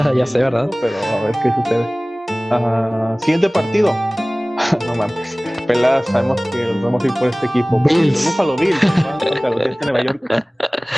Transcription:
0.00 0.38 A2 medium
0.00 0.37 D5 loud
0.39 0.90 D4 soft
0.39 0.90 F4 soft
0.72 1.01 A#4 medium
1.02 1.64 D3 medium
1.02 1.32 A4 medium
1.34 1.63 G4 medium
1.65 2.16 D4 medium
1.65 2.25 F4 medium
1.65 2.16 F4 soft
1.65 2.17 A4 medium
2.28 2.90 A2 medium
2.28 3.19 A4 loud
2.91 3.42 D4 medium
2.91 3.42 F4 soft
3.22 3.52 A#4 loud
3.55 4.16 A2 medium
3.55 3.84 A4 loud
3.86 4.10 G4 medium
4.11 4.17 G4 medium
4.17 4.68 A3 medium
4.17 4.68 C#4 soft
4.17 4.76 F4 medium
4.17 4.69 E5 medium
4.80 5.42 E2 medium
4.80 4.87 A4 loud
4.88 4.93 A4 medium
4.94 5.00 A4 medium
5.01 5.07 A4 medium
5.09 5.15 A4 medium
5.16 5.23 A4 medium
5.24 5.30 A4 medium
5.31 5.37 A4 medium
5.38 5.45 A4 medium
5.44 5.94 E3 medium
5.44 5.94 C#4 soft
5.44 5.95 E4 medium
5.44 5.53 A4 medium
5.54 5.63 A4 medium
5.74 6.06 A#4 loud
6.06 6.68 G2 medium
6.06 6.36 C5 loud
6.37 6.44 A#4 loud
6.45 6.51 A4 medium
6.52 6.98 A#4 loud
6.69 7.20 G3 medium
6.69 7.20 A#3 soft
6.69 7.20 D4 medium
7.00 7.07 F4 loud
7.09 7.15 G4 medium
7.15 7.31 F4 loud
7.32 7.94 D3 medium
7.32 7.91 G4 loud
7.95 8.46 G3 medium
7.95 8.46 A#3 soft
7.95 8.47 D4 medium
7.95 8.25 A4 loud
8.26 8.57 A#4 loud
8.58 9.20 D#3 medium
8.58 8.64 A4 loud
8.65 8.71 A#4 medium
8.72 8.88 A4 loud
8.88 9.19 G4 medium
9.20 9.72 A#3 medium
9.20 9.72 D#4 soft
9.20 9.72 G4 medium
9.20 9.79 A4 loud
9.83 9.89 A#2 medium
9.83 9.89 A#4 loud

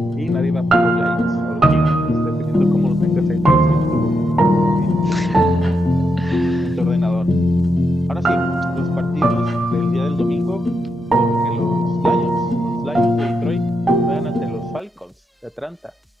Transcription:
0.00 1.61 A#2 soft
0.00 0.28 F3 soft
0.00 0.73 A#3 soft
0.00 0.74 F4 soft
0.00 0.24 G4 soft
0.00 0.27 G5 medium
0.28 1.01 F3 soft
0.71 1.15 A#3 soft
0.71 1.15 F4 soft
0.71 1.60 F5 medium
0.71 1.64 F6 medium
1.18 1.64 A#3 soft
1.62 3.44 D#2 soft
1.62 3.44 D#5 medium
1.62 3.47 D#6 medium
2.08 2.83 A#2 soft
2.54 2.97 G3 soft
2.54 2.98 F4 soft
3.00 3.76 F3 soft
3.45 5.32 D#2 soft
3.45 4.37 C5 medium
3.45 4.40 C6 medium
3.95 4.70 A#2 soft
4.38 4.84 G3 soft
4.38 4.85 F4 soft
4.38 5.32 A#4 soft
4.38 5.35 A#5 medium
4.88 5.37 F3 soft
5.35 7.25 F2 soft
5.35 8.24 A4 soft
5.35 8.28 A5 medium
5.85 6.62 C3 soft
6.31 6.76 C4 soft
6.31 6.77 F4 soft
6.80 7.59 F3 soft
7.28 9.20 F2 soft
7.76 8.57 C3 soft
8.25 8.73 C4 soft
8.25 8.73 F4 soft
8.25 9.20 F5 soft
8.25 9.23 F6 medium
8.77 9.25 F3 soft
9.22 11.08 A#2 soft
9.22 11.08 D5 soft
9.22 11.12 D6 medium
9.71 10.47 F3 soft
10.18 10.62 A#3 soft
10.18 10.62 F4 soft
10.65 11.41 A#3 soft
11.11 12.94 A#2 soft
11.11 12.01 A#4 soft
11.11 12.04 A#5 medium
11.59 12.33 F3 soft
12.05 12.48 A#3 soft
12.05 12.48 F4 soft
12.05 12.94 A#4 soft
12.05 12.98 A#5 medium
12.51 13.25 A#3 soft
12.95 14.78 A#2 soft
12.95 13.86 F4 soft
12.95 13.89 F5 medium
13.43 14.18 F3 soft
13.87 14.32 A#3 soft
13.87 14.32 F4 soft
13.87 14.79 G4 soft
13.87 14.79 G5 medium
14.35 14.79 A#3 soft

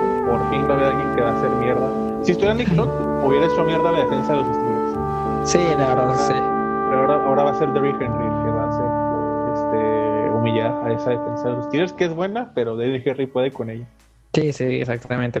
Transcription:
0.00 0.26 G3 soft
0.00 0.27 B3 soft
0.00 0.02 G4 soft
0.00 0.23 G4 soft
0.00 0.25 A4 medium
0.24 0.48 D2 soft
0.24 2.43 G4 medium
0.50 0.71 A3 soft
0.50 0.71 C#4 soft
0.50 0.71 E4 soft
0.74 0.95 A3 soft
0.74 0.95 C#4 soft
0.74 0.95 E4 soft
0.97 1.18 A3 soft
0.97 1.19 C#4 soft
0.97 1.19 E4 soft
1.22 1.44 A3 soft
1.22 1.44 C#4 soft
1.22 1.44 E4 soft
1.47 1.68 A3 soft
1.47 1.68 C#4 soft
1.47 1.68 E4 soft
1.70 1.92 A3 soft
1.70 1.92 C#4 soft
1.70 1.92 E4 soft
1.93 2.15 A3 soft
1.93 2.15 C#4 soft
1.93 2.16 E4 soft
2.18 2.41 A3 soft
2.18 2.41 C#4 soft
2.18 2.41 E4 soft
2.42 2.69 D2 soft
2.70 2.96 A3 soft
2.70 2.96 D4 soft
2.70 2.96 F#4 soft
2.82 3.29 D4 soft
2.98 3.24 A3 soft
2.98 3.24 D4 soft
2.98 3.25 F#4 soft
3.27 3.52 A3 soft
3.27 3.52 D4 soft
3.27 3.52 F#4 soft
3.27 4.11 B4 medium
3.56 3.80 A3 soft
3.56 3.80 D4 soft
3.56 3.80 F#4 soft
3.83 4.07 A3 soft
3.83 4.07 D4 soft
3.83 4.07 F#4 soft
4.09 4.34 A3 soft
4.09 4.35 D4 soft
4.09 4.35 F#4 soft
4.09 4.92 A4 soft
4.38 4.63 A3 soft
4.38 4.63 D4 soft
4.38 4.63 F#4 soft
4.66 4.91 A3 soft
4.66 4.92 D4 soft
4.66 4.92 F#4 soft
4.93 5.23 D2 soft
4.93 7.97 G4 soft
5.25 5.51 A3 soft
5.25 5.52 C#4 soft
5.25 5.52 E4 soft
5.55 5.82 A3 soft
5.55 5.83 C#4 soft
5.55 5.82 E4 soft
5.86 6.14 A3 soft
5.86 6.14 C#4 soft
5.86 6.15 E4 soft
6.17 6.47 A3 soft
6.17 6.47 C#4 soft
6.17 6.48 E4 soft
6.50 6.81 A3 soft
6.50 6.82 C#4 soft
6.50 6.82 E4 soft
6.86 7.20 A3 soft
6.86 7.20 C#4 soft
6.86 7.21 E4 soft
7.24 7.60 A3 soft
7.24 7.60 C#4 soft
7.24 7.60 E4 soft
7.65 7.99 A3 soft
7.65 7.98 C#4 soft
7.65 7.99 E4 soft
7.99 12.75 D2 soft
7.99 12.75 A2 soft
7.99 12.03 D4 soft
9.11 12.75 F#4 soft
9.11 12.76 A4 soft
9.11 12.77 D5 soft

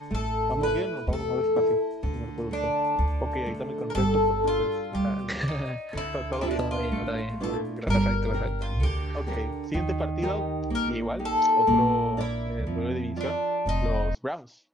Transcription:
0.00 0.18 D4 medium
0.11 0.74 A1 medium
0.11 1.08 A3 medium
0.11 0.63 A4 medium
0.61 1.07 E4 soft
0.61 1.06 B4 medium
1.07 1.69 E2 medium
1.07 1.54 A3 soft
1.13 1.78 A4 medium
1.56 2.02 E4 soft
2.03 2.65 D2 medium
2.03 2.96 D3 medium
2.51 2.97 A3 soft
2.51 3.93 D4 medium
2.98 3.61 D2 medium
2.98 3.92 D3 medium
3.46 3.93 A3 soft
3.90 3.94 A#4 medium
3.95 4.59 G1 medium
3.95 4.92 G3 medium
3.95 4.94 A4 loud
4.44 4.92 D4 soft
4.44 5.47 F4 medium
4.93 5.59 D2 medium
4.93 5.42 G3 soft
4.93 5.65 G4 medium
5.43 5.92 D5 soft
5.48 5.92 D#4 medium
5.93 6.93 D2 medium
5.93 6.42 D3 medium
5.97 6.32 E4 medium
6.33 6.41 F4 medium
6.41 7.20 D4 soft
6.41 6.50 E4 medium
6.41 7.21 F4 soft
6.41 7.20 E5 soft
6.51 6.58 D4 medium
6.59 6.68 E4 medium
6.71 7.43 F4 medium
6.92 7.54 A1 medium
6.92 7.84 A3 medium
7.40 7.78 D4 soft
7.40 7.78 E4 soft
7.40 7.78 F4 soft
7.40 7.56 A4 medium
7.87 8.81 G1 medium
7.87 8.33 G3 medium
7.87 8.61 A#4 medium
8.33 9.09 D4 soft
8.33 9.09 G4 soft
8.33 9.09 A#4 soft
8.62 8.83 F4 medium
8.80 9.42 D2 medium
8.80 9.72 D3 medium
8.80 9.49 G4 medium
9.27 9.66 D4 soft
9.27 9.65 G4 soft
9.27 9.66 A#4 soft
9.74 10.71 D#2 medium
9.74 10.68 D#3 medium
10.22 11.00 D#4 medium
10.22 11.01 G4 soft
10.22 11.01 A#4 medium
10.70 11.34 A#1 medium
10.70 11.65 A#3 medium
10.75 10.88 A#4 loud
11.19 11.58 D#4 soft
11.19 11.59 G4 soft
11.25 12.23 A4 medium
11.67 12.67 A#1 medium
11.67 12.63 A#3 medium
12.17 12.96 D4 soft
12.17 13.20 E4 medium
12.17 12.96 A#4 soft
12.17 12.97 D5 medium
12.67 13.31 F2 medium
12.67 13.63 F3 soft
13.16 13.56 F4 soft
13.16 13.56 A#4 soft
13.16 13.56 D5 soft
13.21 13.68 D4 medium
13.66 14.15 F1 medium
13.66 14.15 F3 medium
13.66 14.15 D#4 medium

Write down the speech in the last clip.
¿Vamos bien? Nos vamos más despacio, señor productor. Ok, ahorita me contestas porque pues, ajá, no, to- todo bien, Todo bien, todo bien. todo bien, gracias. Perfecto, perfecto. Ok, siguiente partido, igual, otro eh, duelo de división, los Browns.